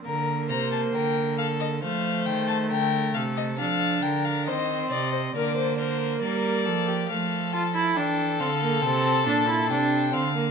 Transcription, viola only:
\new Staff \with { instrumentName = "Viola" } { \time 4/4 \key f \mixolydian \tempo 4 = 68 bes2 a2 | d'4 c'4 bes2 | a8 f'16 e'16 d'8 c'16 bes16 c'8 d'16 e'16 d'8 c'16 bes16 | }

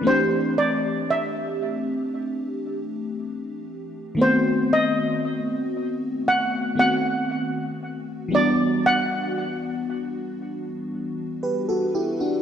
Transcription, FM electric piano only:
\new Staff \with { instrumentName = "FM electric piano" } { \time 4/4 \key e \minor \tempo 4 = 58 <e a c' d' g'>1 | <dis a b c' fis'>2~ <dis a b c' fis'>8 <dis a b c' fis'>4. | <e g b d' fis'>2. <g' b'>16 <fis' a'>16 <e' g'>16 <d' fis'>16 | }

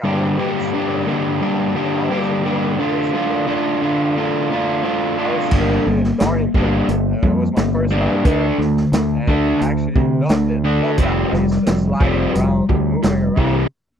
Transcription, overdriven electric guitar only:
\new Staff \with { instrumentName = "Overdriven electric guitar" } { \time 4/4 \key g \minor \tempo 4 = 88 <g, d g bes d' g'>8 <g, d g bes d' g'>8 <g, d g bes d' g'>8 <g, d g bes d' g'>8 <g, d g bes d' g'>8 <g, d g bes d' g'>8 <g, d g bes d' g'>8 <g, d g bes d' g'>8 | <d a d' f'>8 <d a d' f'>8 <d a d' f'>8 <d a d' f'>8 <d a d' f'>8 <d a d' f'>8 <d a d' f'>8 <d a d' f'>8 | <g bes d'>8 <g bes>8 <g bes>8 <g bes d'>8 <g bes>8 <g bes>8 <g bes>8 <g bes d'>8 | <d a d'>8 <d a>8 <d a>8 <d a d'>8 <d a>8 <d a>8 <d a>8 <d a d'>8 |
<f g c'>8 <f g>8 <f g>8 <f g c'>8 <f g>8 <f g>8 <f g>8 <c e g>8 | }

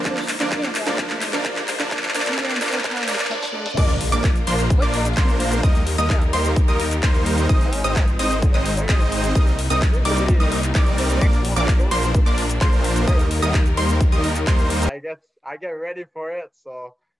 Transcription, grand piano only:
\new Staff \with { instrumentName = "Grand piano" } { \clef bass \time 4/4 \key ees \major \tempo 4 = 129 <d f bes d'>16 r8 <d f bes d'>16 <d f bes d'>16 r8 <d f bes d'>16 <d f bes d'>16 r8 <d f bes d'>16 <d f bes d'>16 r8 <d f bes d'>16 | <d f bes d'>16 r16 <d f bes d'>16 r16 <d f bes d'>16 r16 <d f bes d'>16 r16 <d f bes d'>16 r16 <d f bes d'>16 r16 <d f bes d'>16 r16 <d f bes d'>16 r16 | r1 | r1 |
r1 | r1 | r1 | r1 | }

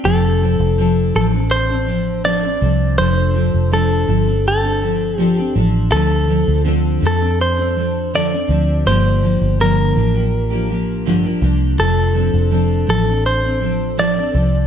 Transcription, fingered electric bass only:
\new Staff \with { instrumentName = "Fingered electric bass" } { \clef bass \time 4/4 \key f \major \tempo 4 = 82 f,,8. f,,8. a,,2 c,8 | f,,8. f,,8. g,,2 a,,8 | d,8. d,8. f,2 d,8 | g,,8. g,,8. a,,2 c,8 |
f,,8. f,,8. a,,2 c,8 | }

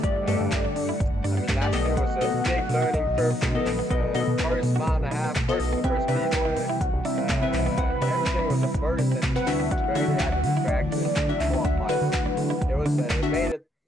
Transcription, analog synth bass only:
\new Staff \with { instrumentName = "Analog synth bass" } { \clef bass \time 4/4 \key b \phrygian \tempo 4 = 124 g,,8 g,16 g,16 g,,8 g,8 g,,16 g,,16 g,8 g,8 b,,8~ | b,,8 b,16 b,16 b,,8 b,8 b,,16 b,,16 b,8 b,8 bes,,8 | b,,8 b,16 b,16 b,,8 b,8 b,,16 b,,16 b,8 b,8 b,,8 | c,8 c16 c16 c,8 c8 c,16 c,16 c8 c8 b,,8 |
c,8 c16 c16 c,8 c8 c,16 c,16 c8 c8 d,8~ | d,8 d16 d16 d,8 d8 d,16 d,16 d8 d8 cis,8 | d,8 d16 d16 d,8 d8 d,16 d,16 d8 d8 fis,,8 | }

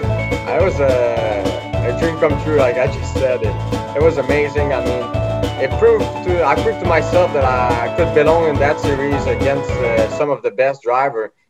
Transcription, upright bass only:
\new Staff \with { instrumentName = "Upright bass" } { \clef bass \time 4/4 \key a \major \tempo 4 = 211 a,,4. r8 e,,4. r8 | d,4. r8 a,,4. r8 | a,,4. r8 e,,4. r8 | a,,4. r8 b,,8 r8 cis,8 r8 |
d,4. r8 a,,4. r8 | d,4. r8 cis,8 r8 b,,8 r8 | a,,4. r8 e,,4. r8 | a,,8 r8 a,,8 r8 g,,8 r8 fis,,8 r8 |
e,,4. r8 b,,4. r8 | }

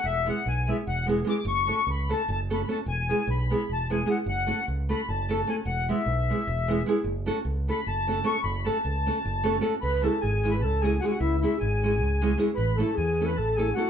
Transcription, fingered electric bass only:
\new Staff \with { instrumentName = "Fingered electric bass" } { \clef bass \time 7/8 \key fis \minor \tempo 4 = 151 e,,4 b,,4 e,,4. | fis,,4 cis,4 fis,,4. | e,,4 b,,4 e,,4. | fis,,4 cis,4 fis,,4. |
e,,4 b,,4 e,,4. | fis,,4 cis,4 fis,,4. | fis,,4 cis,4 fis,,4. | \key cis \minor cis,4 gis,,4 cis,4. |
cis,4 gis,,4 cis,4. | a,,4 e,4 a,,4. | }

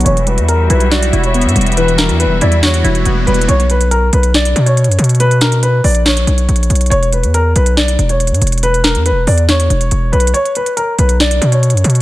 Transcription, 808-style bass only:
\new Staff \with { instrumentName = "808-style bass" } { \clef bass \time 4/4 \key b \minor \tempo 4 = 140 e,,8. e,8. b,,4 e,,8. g,16 e,,8~ | e,,8. e,16. e,,16. e,4 e,,8 e,,8 e,,8 | b,,4. b,,4 b,8. fis,16 b,8~ | b,4. ais,,4 b,,8 ais,,8 b,,8 |
e,,8. e,8. b,,4 e,,8. g,16 e,,8~ | e,,8. e,16. e,,16. e,4 e,,8 e,,8 b,,8 | r4. b,,4 b,8. fis,16 b,8 | }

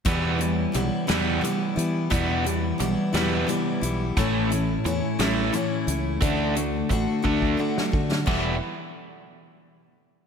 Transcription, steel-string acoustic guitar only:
\new Staff \with { instrumentName = "Steel-string acoustic guitar" } { \time 6/8 \key e \dorian \tempo 4. = 58 <e, b, e g b e'>8 <e g b e'>8 <e g b e'>8 <e, b, e g b e'>8 <e g b e'>8 <e g b e'>8 | <e, b, e g b e'>8 <e g b e'>8 <e g b e'>8 <e, b, e g b e'>8 <e g b e'>8 <e g b e'>8 | <a, e a cis' e'>8 <a cis' e'>8 <e a cis' e'>8 <a, e a cis' e'>8 <e a cis' e'>8 <a cis' e'>8 | <d a d' fis'>8 <a d' fis'>8 <d a d' fis'>8 <d a d' fis'>8 <d a d' fis'>8 <a d' fis'>8 |
<e, b, e g b g'>8 r2 r8 | }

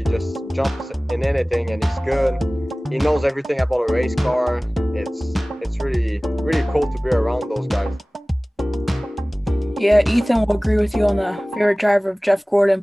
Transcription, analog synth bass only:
\new Staff \with { instrumentName = "Analog synth bass" } { \clef bass \time 4/4 \key d \minor \tempo 4 = 102 f,8 r16 f,16 r8 d,8 e,8 e,8 e,8 a,,8 | d,8 r16 d16 d,8 r4 d,8 d16 r16 d,16 a,,16 | d,8 r16 d,16 r8 a,,8 c,8 c,8 c,8 g,,8 | c,8 r16 c16 c,8 r4 c,8 c16 r16 d,16 g,,16 |
c,8 r16 c,16 r8 bes,,8 c,8 c,8 r4 | }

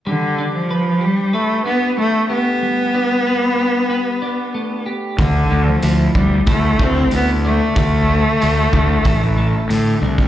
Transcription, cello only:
\new Staff \with { instrumentName = "Cello" } { \time 4/4 \key g \mixolydian \tempo 4 = 93 d8. f8. g8 a8 b8 a8 b8~ | b2.~ b8 r8 | d8. f8. g8 a8 c'8 b8 a8~ | a2.~ a8 r8 | }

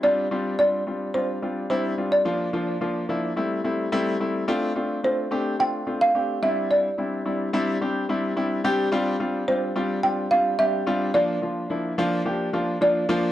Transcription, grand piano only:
\new Staff \with { instrumentName = "Grand piano" } { \time 4/4 \key d \minor \tempo 4 = 108 <g c' d' f'>8 <g c' d' f'>8 <g c' d' f'>8 <g c' d' f'>8 <g c' d' f'>8 <g c' d' f'>8 <g c' d' e'>8 <g c' d' f'>8 | <f bes d' f'>8 <f bes d' f'>8 <f bes d' f'>8 <f bes d' e'>8 <g a c' e'>8 <g a c' e'>8 <g a c' e'>8 <g a c' e'>8 | <a c' d' f'>8 <a c' d' f'>8 <a c' d' f'>8 <a c' d' g'>8 <a c' d' f'>8 <a c' d' f'>8 <a c' d' g'>8 <g c' d' e'>8~ | <g c' d' e'>8 <g c' d' e'>8 <g c' d' e'>8 <g c' d' e'>8 <g c' d' g'>8 <g c' d' e'>8 <g c' d' e'>8 <g c' d' g'>8 |
<g c' d' f'>8 <g c' d' f'>8 <g c' d' f'>8 <g c' d' f'>8 <g c' d' f'>8 <g c' d' f'>8 <g c' d' g'>8 <g c' d' f'>8 | <f bes d' f'>8 <f bes d' f'>8 <f bes d' e'>8 <f bes d' f'>8 <f bes d' g'>8 <f bes d' f'>8 <f bes d' f'>8 <f bes d' f'>8 | }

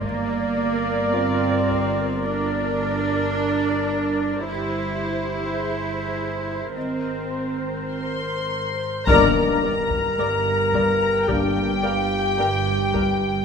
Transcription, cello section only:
\new Staff \with { instrumentName = "Cello section" } { \time 4/4 \key g \phrygian \tempo 4 = 54 bes4 c'4 d'2 | e'2 c'4 r4 | g,4 g,4 g,4 g,4 | }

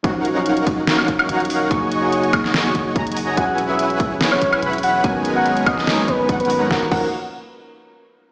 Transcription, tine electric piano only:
\new Staff \with { instrumentName = "Tine electric piano" } { \time 4/4 \key ees \phrygian \tempo 4 = 144 <f des' ees' ges'>8. <ges des' ees' ges'>2.~ <ges des' ees' ges'>16 | <ges bes ees' aes'>8. <ges bes ees' aes'>2.~ <ges bes ees' aes'>16 | <fis cis' e' gis'>8. <fis cis' e' gis'>2.~ <fis cis' e' gis'>16 | <ges ces' des' bes'>8. <ges ces' des' bes''>2.~ <ges ces' des' bes''>16 |
<f des' ees' ges'>16 r16 <f des' ees' ges'>8 r2. | }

